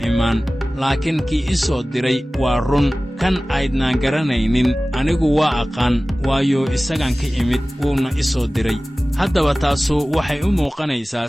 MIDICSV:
0, 0, Header, 1, 5, 480
1, 0, Start_track
1, 0, Key_signature, 2, "minor"
1, 0, Tempo, 576923
1, 29, Time_signature, 4, 2, 24, 8
1, 8863, End_track
2, 0, Start_track
2, 0, Title_t, "Soft synth lead"
2, 0, Program_c, 0, 80
2, 27, Note_on_c, 0, 73, 114
2, 198, Note_off_c, 0, 73, 0
2, 395, Note_on_c, 0, 71, 75
2, 475, Note_off_c, 0, 71, 0
2, 751, Note_on_c, 0, 69, 84
2, 840, Note_off_c, 0, 69, 0
2, 989, Note_on_c, 0, 71, 84
2, 1079, Note_off_c, 0, 71, 0
2, 1360, Note_on_c, 0, 69, 73
2, 1439, Note_off_c, 0, 69, 0
2, 1711, Note_on_c, 0, 71, 94
2, 1800, Note_off_c, 0, 71, 0
2, 1950, Note_on_c, 0, 73, 107
2, 2119, Note_off_c, 0, 73, 0
2, 2316, Note_on_c, 0, 71, 78
2, 2396, Note_off_c, 0, 71, 0
2, 2669, Note_on_c, 0, 69, 79
2, 2759, Note_off_c, 0, 69, 0
2, 2905, Note_on_c, 0, 71, 88
2, 2997, Note_off_c, 0, 71, 0
2, 3274, Note_on_c, 0, 69, 79
2, 3355, Note_off_c, 0, 69, 0
2, 3868, Note_on_c, 0, 73, 115
2, 4038, Note_off_c, 0, 73, 0
2, 4237, Note_on_c, 0, 71, 77
2, 4317, Note_off_c, 0, 71, 0
2, 4589, Note_on_c, 0, 69, 84
2, 4679, Note_off_c, 0, 69, 0
2, 4827, Note_on_c, 0, 71, 82
2, 4918, Note_off_c, 0, 71, 0
2, 5195, Note_on_c, 0, 69, 72
2, 5275, Note_off_c, 0, 69, 0
2, 5549, Note_on_c, 0, 71, 94
2, 5639, Note_off_c, 0, 71, 0
2, 8863, End_track
3, 0, Start_track
3, 0, Title_t, "Marimba"
3, 0, Program_c, 1, 12
3, 24, Note_on_c, 1, 50, 90
3, 27, Note_on_c, 1, 59, 82
3, 30, Note_on_c, 1, 61, 96
3, 165, Note_off_c, 1, 50, 0
3, 167, Note_off_c, 1, 59, 0
3, 168, Note_off_c, 1, 61, 0
3, 391, Note_on_c, 1, 50, 71
3, 394, Note_on_c, 1, 59, 69
3, 396, Note_on_c, 1, 61, 85
3, 520, Note_off_c, 1, 50, 0
3, 521, Note_off_c, 1, 59, 0
3, 522, Note_off_c, 1, 61, 0
3, 744, Note_on_c, 1, 50, 71
3, 746, Note_on_c, 1, 59, 62
3, 749, Note_on_c, 1, 61, 76
3, 885, Note_off_c, 1, 50, 0
3, 887, Note_off_c, 1, 59, 0
3, 888, Note_off_c, 1, 61, 0
3, 984, Note_on_c, 1, 50, 86
3, 988, Note_on_c, 1, 59, 79
3, 989, Note_on_c, 1, 61, 91
3, 1125, Note_off_c, 1, 50, 0
3, 1127, Note_off_c, 1, 59, 0
3, 1128, Note_off_c, 1, 61, 0
3, 1351, Note_on_c, 1, 50, 78
3, 1354, Note_on_c, 1, 59, 67
3, 1357, Note_on_c, 1, 61, 83
3, 1480, Note_off_c, 1, 50, 0
3, 1481, Note_off_c, 1, 59, 0
3, 1483, Note_off_c, 1, 61, 0
3, 1592, Note_on_c, 1, 50, 73
3, 1594, Note_on_c, 1, 59, 69
3, 1597, Note_on_c, 1, 61, 77
3, 1720, Note_off_c, 1, 50, 0
3, 1721, Note_off_c, 1, 59, 0
3, 1723, Note_off_c, 1, 61, 0
3, 1944, Note_on_c, 1, 54, 87
3, 1946, Note_on_c, 1, 57, 80
3, 1949, Note_on_c, 1, 61, 100
3, 2086, Note_off_c, 1, 54, 0
3, 2087, Note_off_c, 1, 57, 0
3, 2088, Note_off_c, 1, 61, 0
3, 2313, Note_on_c, 1, 54, 77
3, 2316, Note_on_c, 1, 57, 70
3, 2319, Note_on_c, 1, 61, 85
3, 2441, Note_off_c, 1, 54, 0
3, 2442, Note_off_c, 1, 57, 0
3, 2444, Note_off_c, 1, 61, 0
3, 2666, Note_on_c, 1, 54, 71
3, 2668, Note_on_c, 1, 57, 64
3, 2671, Note_on_c, 1, 61, 78
3, 2806, Note_off_c, 1, 54, 0
3, 2807, Note_off_c, 1, 57, 0
3, 2809, Note_off_c, 1, 61, 0
3, 2903, Note_on_c, 1, 54, 88
3, 2906, Note_on_c, 1, 57, 77
3, 2908, Note_on_c, 1, 61, 98
3, 3045, Note_off_c, 1, 54, 0
3, 3046, Note_off_c, 1, 57, 0
3, 3047, Note_off_c, 1, 61, 0
3, 3271, Note_on_c, 1, 54, 75
3, 3273, Note_on_c, 1, 57, 69
3, 3276, Note_on_c, 1, 61, 83
3, 3399, Note_off_c, 1, 54, 0
3, 3401, Note_off_c, 1, 57, 0
3, 3402, Note_off_c, 1, 61, 0
3, 3625, Note_on_c, 1, 54, 78
3, 3628, Note_on_c, 1, 57, 71
3, 3630, Note_on_c, 1, 61, 82
3, 3766, Note_off_c, 1, 54, 0
3, 3767, Note_off_c, 1, 57, 0
3, 3768, Note_off_c, 1, 61, 0
3, 3865, Note_on_c, 1, 54, 92
3, 3867, Note_on_c, 1, 57, 83
3, 3869, Note_on_c, 1, 61, 101
3, 4006, Note_off_c, 1, 54, 0
3, 4007, Note_off_c, 1, 57, 0
3, 4008, Note_off_c, 1, 61, 0
3, 4231, Note_on_c, 1, 54, 74
3, 4234, Note_on_c, 1, 57, 64
3, 4236, Note_on_c, 1, 61, 79
3, 4360, Note_off_c, 1, 54, 0
3, 4361, Note_off_c, 1, 57, 0
3, 4362, Note_off_c, 1, 61, 0
3, 4585, Note_on_c, 1, 54, 71
3, 4588, Note_on_c, 1, 57, 66
3, 4590, Note_on_c, 1, 61, 79
3, 4726, Note_off_c, 1, 54, 0
3, 4727, Note_off_c, 1, 57, 0
3, 4729, Note_off_c, 1, 61, 0
3, 4823, Note_on_c, 1, 54, 85
3, 4825, Note_on_c, 1, 57, 80
3, 4827, Note_on_c, 1, 61, 98
3, 4965, Note_off_c, 1, 54, 0
3, 4966, Note_off_c, 1, 57, 0
3, 4967, Note_off_c, 1, 61, 0
3, 5190, Note_on_c, 1, 54, 77
3, 5193, Note_on_c, 1, 57, 67
3, 5196, Note_on_c, 1, 61, 83
3, 5319, Note_off_c, 1, 54, 0
3, 5321, Note_off_c, 1, 57, 0
3, 5322, Note_off_c, 1, 61, 0
3, 5431, Note_on_c, 1, 54, 71
3, 5433, Note_on_c, 1, 57, 65
3, 5435, Note_on_c, 1, 61, 80
3, 5559, Note_off_c, 1, 54, 0
3, 5561, Note_off_c, 1, 57, 0
3, 5562, Note_off_c, 1, 61, 0
3, 5785, Note_on_c, 1, 50, 88
3, 5787, Note_on_c, 1, 59, 83
3, 5790, Note_on_c, 1, 61, 95
3, 5926, Note_off_c, 1, 50, 0
3, 5927, Note_off_c, 1, 59, 0
3, 5928, Note_off_c, 1, 61, 0
3, 6152, Note_on_c, 1, 50, 75
3, 6154, Note_on_c, 1, 59, 65
3, 6156, Note_on_c, 1, 61, 85
3, 6280, Note_off_c, 1, 50, 0
3, 6281, Note_off_c, 1, 59, 0
3, 6282, Note_off_c, 1, 61, 0
3, 6505, Note_on_c, 1, 50, 72
3, 6507, Note_on_c, 1, 59, 63
3, 6509, Note_on_c, 1, 61, 76
3, 6646, Note_off_c, 1, 50, 0
3, 6647, Note_off_c, 1, 59, 0
3, 6648, Note_off_c, 1, 61, 0
3, 6745, Note_on_c, 1, 50, 87
3, 6748, Note_on_c, 1, 59, 78
3, 6750, Note_on_c, 1, 61, 93
3, 6886, Note_off_c, 1, 50, 0
3, 6887, Note_off_c, 1, 59, 0
3, 6888, Note_off_c, 1, 61, 0
3, 7112, Note_on_c, 1, 50, 78
3, 7115, Note_on_c, 1, 59, 69
3, 7118, Note_on_c, 1, 61, 82
3, 7240, Note_off_c, 1, 50, 0
3, 7242, Note_off_c, 1, 59, 0
3, 7243, Note_off_c, 1, 61, 0
3, 7466, Note_on_c, 1, 50, 76
3, 7468, Note_on_c, 1, 59, 70
3, 7471, Note_on_c, 1, 61, 81
3, 7606, Note_off_c, 1, 50, 0
3, 7608, Note_off_c, 1, 59, 0
3, 7609, Note_off_c, 1, 61, 0
3, 7708, Note_on_c, 1, 50, 86
3, 7711, Note_on_c, 1, 59, 84
3, 7713, Note_on_c, 1, 61, 104
3, 7848, Note_off_c, 1, 50, 0
3, 7849, Note_off_c, 1, 59, 0
3, 7850, Note_off_c, 1, 61, 0
3, 8074, Note_on_c, 1, 50, 72
3, 8077, Note_on_c, 1, 59, 64
3, 8080, Note_on_c, 1, 61, 82
3, 8201, Note_off_c, 1, 50, 0
3, 8202, Note_off_c, 1, 59, 0
3, 8204, Note_off_c, 1, 61, 0
3, 8429, Note_on_c, 1, 50, 72
3, 8431, Note_on_c, 1, 59, 66
3, 8434, Note_on_c, 1, 61, 77
3, 8568, Note_off_c, 1, 50, 0
3, 8569, Note_off_c, 1, 59, 0
3, 8570, Note_off_c, 1, 61, 0
3, 8666, Note_on_c, 1, 50, 87
3, 8669, Note_on_c, 1, 59, 81
3, 8672, Note_on_c, 1, 61, 102
3, 8807, Note_off_c, 1, 50, 0
3, 8808, Note_off_c, 1, 59, 0
3, 8809, Note_off_c, 1, 61, 0
3, 8863, End_track
4, 0, Start_track
4, 0, Title_t, "808-style bass"
4, 0, Program_c, 2, 38
4, 29, Note_on_c, 2, 35, 110
4, 606, Note_off_c, 2, 35, 0
4, 747, Note_on_c, 2, 33, 83
4, 848, Note_off_c, 2, 33, 0
4, 989, Note_on_c, 2, 35, 103
4, 1278, Note_off_c, 2, 35, 0
4, 1354, Note_on_c, 2, 37, 90
4, 1444, Note_off_c, 2, 37, 0
4, 1948, Note_on_c, 2, 30, 112
4, 2525, Note_off_c, 2, 30, 0
4, 2671, Note_on_c, 2, 28, 89
4, 2770, Note_off_c, 2, 28, 0
4, 2908, Note_on_c, 2, 30, 100
4, 3198, Note_off_c, 2, 30, 0
4, 3276, Note_on_c, 2, 30, 87
4, 3365, Note_off_c, 2, 30, 0
4, 3627, Note_on_c, 2, 28, 94
4, 3817, Note_off_c, 2, 28, 0
4, 3868, Note_on_c, 2, 30, 110
4, 4445, Note_off_c, 2, 30, 0
4, 4586, Note_on_c, 2, 28, 88
4, 4687, Note_off_c, 2, 28, 0
4, 4829, Note_on_c, 2, 30, 98
4, 5118, Note_off_c, 2, 30, 0
4, 5193, Note_on_c, 2, 31, 88
4, 5283, Note_off_c, 2, 31, 0
4, 5788, Note_on_c, 2, 35, 102
4, 6365, Note_off_c, 2, 35, 0
4, 6507, Note_on_c, 2, 33, 91
4, 6608, Note_off_c, 2, 33, 0
4, 6748, Note_on_c, 2, 35, 101
4, 7038, Note_off_c, 2, 35, 0
4, 7118, Note_on_c, 2, 35, 90
4, 7206, Note_off_c, 2, 35, 0
4, 7470, Note_on_c, 2, 33, 99
4, 7658, Note_off_c, 2, 33, 0
4, 7710, Note_on_c, 2, 35, 115
4, 8286, Note_off_c, 2, 35, 0
4, 8433, Note_on_c, 2, 33, 86
4, 8532, Note_off_c, 2, 33, 0
4, 8669, Note_on_c, 2, 35, 112
4, 8863, Note_off_c, 2, 35, 0
4, 8863, End_track
5, 0, Start_track
5, 0, Title_t, "Drums"
5, 28, Note_on_c, 9, 36, 111
5, 111, Note_off_c, 9, 36, 0
5, 268, Note_on_c, 9, 37, 91
5, 351, Note_off_c, 9, 37, 0
5, 395, Note_on_c, 9, 36, 97
5, 478, Note_off_c, 9, 36, 0
5, 508, Note_on_c, 9, 37, 93
5, 592, Note_off_c, 9, 37, 0
5, 751, Note_on_c, 9, 37, 90
5, 834, Note_off_c, 9, 37, 0
5, 989, Note_on_c, 9, 36, 94
5, 1072, Note_off_c, 9, 36, 0
5, 1228, Note_on_c, 9, 36, 89
5, 1311, Note_off_c, 9, 36, 0
5, 1353, Note_on_c, 9, 37, 89
5, 1437, Note_off_c, 9, 37, 0
5, 1948, Note_on_c, 9, 36, 109
5, 2031, Note_off_c, 9, 36, 0
5, 2315, Note_on_c, 9, 36, 94
5, 2398, Note_off_c, 9, 36, 0
5, 2427, Note_on_c, 9, 37, 91
5, 2510, Note_off_c, 9, 37, 0
5, 2670, Note_on_c, 9, 37, 85
5, 2671, Note_on_c, 9, 36, 84
5, 2753, Note_off_c, 9, 37, 0
5, 2754, Note_off_c, 9, 36, 0
5, 2795, Note_on_c, 9, 37, 96
5, 2878, Note_off_c, 9, 37, 0
5, 3273, Note_on_c, 9, 37, 88
5, 3356, Note_off_c, 9, 37, 0
5, 3389, Note_on_c, 9, 37, 90
5, 3472, Note_off_c, 9, 37, 0
5, 3868, Note_on_c, 9, 36, 114
5, 3951, Note_off_c, 9, 36, 0
5, 4109, Note_on_c, 9, 37, 93
5, 4192, Note_off_c, 9, 37, 0
5, 4235, Note_on_c, 9, 36, 99
5, 4318, Note_off_c, 9, 36, 0
5, 4590, Note_on_c, 9, 37, 91
5, 4673, Note_off_c, 9, 37, 0
5, 4829, Note_on_c, 9, 36, 94
5, 4912, Note_off_c, 9, 36, 0
5, 5068, Note_on_c, 9, 36, 88
5, 5151, Note_off_c, 9, 36, 0
5, 5194, Note_on_c, 9, 37, 88
5, 5277, Note_off_c, 9, 37, 0
5, 5547, Note_on_c, 9, 36, 94
5, 5630, Note_off_c, 9, 36, 0
5, 5788, Note_on_c, 9, 36, 108
5, 5788, Note_on_c, 9, 49, 90
5, 5788, Note_on_c, 9, 82, 70
5, 5871, Note_off_c, 9, 36, 0
5, 5872, Note_off_c, 9, 49, 0
5, 5872, Note_off_c, 9, 82, 0
5, 5916, Note_on_c, 9, 82, 56
5, 5999, Note_off_c, 9, 82, 0
5, 6029, Note_on_c, 9, 82, 52
5, 6112, Note_off_c, 9, 82, 0
5, 6155, Note_on_c, 9, 36, 98
5, 6156, Note_on_c, 9, 82, 65
5, 6238, Note_off_c, 9, 36, 0
5, 6239, Note_off_c, 9, 82, 0
5, 6267, Note_on_c, 9, 82, 64
5, 6268, Note_on_c, 9, 37, 98
5, 6351, Note_off_c, 9, 37, 0
5, 6351, Note_off_c, 9, 82, 0
5, 6397, Note_on_c, 9, 82, 54
5, 6480, Note_off_c, 9, 82, 0
5, 6510, Note_on_c, 9, 82, 56
5, 6511, Note_on_c, 9, 37, 90
5, 6593, Note_off_c, 9, 82, 0
5, 6594, Note_off_c, 9, 37, 0
5, 6637, Note_on_c, 9, 82, 80
5, 6638, Note_on_c, 9, 37, 96
5, 6720, Note_off_c, 9, 82, 0
5, 6721, Note_off_c, 9, 37, 0
5, 6750, Note_on_c, 9, 82, 60
5, 6833, Note_off_c, 9, 82, 0
5, 6877, Note_on_c, 9, 82, 57
5, 6960, Note_off_c, 9, 82, 0
5, 6988, Note_on_c, 9, 82, 51
5, 7072, Note_off_c, 9, 82, 0
5, 7116, Note_on_c, 9, 82, 65
5, 7118, Note_on_c, 9, 36, 93
5, 7199, Note_off_c, 9, 82, 0
5, 7201, Note_off_c, 9, 36, 0
5, 7231, Note_on_c, 9, 37, 91
5, 7232, Note_on_c, 9, 82, 82
5, 7314, Note_off_c, 9, 37, 0
5, 7315, Note_off_c, 9, 82, 0
5, 7359, Note_on_c, 9, 82, 51
5, 7442, Note_off_c, 9, 82, 0
5, 7468, Note_on_c, 9, 82, 53
5, 7551, Note_off_c, 9, 82, 0
5, 7597, Note_on_c, 9, 82, 76
5, 7680, Note_off_c, 9, 82, 0
5, 7710, Note_on_c, 9, 36, 108
5, 7710, Note_on_c, 9, 82, 72
5, 7793, Note_off_c, 9, 36, 0
5, 7793, Note_off_c, 9, 82, 0
5, 7839, Note_on_c, 9, 82, 57
5, 7922, Note_off_c, 9, 82, 0
5, 7950, Note_on_c, 9, 37, 92
5, 7950, Note_on_c, 9, 82, 51
5, 8033, Note_off_c, 9, 37, 0
5, 8033, Note_off_c, 9, 82, 0
5, 8076, Note_on_c, 9, 36, 94
5, 8078, Note_on_c, 9, 82, 68
5, 8160, Note_off_c, 9, 36, 0
5, 8161, Note_off_c, 9, 82, 0
5, 8190, Note_on_c, 9, 82, 64
5, 8273, Note_off_c, 9, 82, 0
5, 8319, Note_on_c, 9, 82, 50
5, 8403, Note_off_c, 9, 82, 0
5, 8432, Note_on_c, 9, 82, 59
5, 8433, Note_on_c, 9, 36, 88
5, 8434, Note_on_c, 9, 37, 91
5, 8515, Note_off_c, 9, 82, 0
5, 8516, Note_off_c, 9, 36, 0
5, 8517, Note_off_c, 9, 37, 0
5, 8558, Note_on_c, 9, 82, 80
5, 8641, Note_off_c, 9, 82, 0
5, 8673, Note_on_c, 9, 82, 61
5, 8756, Note_off_c, 9, 82, 0
5, 8798, Note_on_c, 9, 82, 57
5, 8863, Note_off_c, 9, 82, 0
5, 8863, End_track
0, 0, End_of_file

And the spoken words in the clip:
imaan laakiin kii i soo diray waa run. Kan aydnaan garanaynin anigu waa aqaan waayo isagan ka imid wuuna i soo diray. Haddaba taasu waxay u muuqanaysaa